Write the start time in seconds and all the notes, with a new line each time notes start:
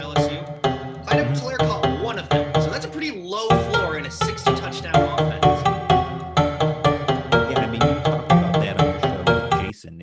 0.16 D3
0.64 C3
1.11 D3
1.60 D#3
1.84 C3
2.31 D3
2.55 D#3
3.50 A#2 G4
3.74 A#4
4.21 A4
4.47 C3 G4
4.94 D3 F4
5.18 D#3
5.43 D3 F#4
5.66 G4
5.90 C3 F#4
6.37 D3 A4
6.61 D#3
6.85 D3 D5
7.09 C3
7.32 A#2 A#4
7.56 C3
7.81 D3 A4
8.05 D#3
8.30 F3 G4
8.54 D#3
8.79 D3 A4
9.03 C3
9.27 A#2 A#4
9.52 G4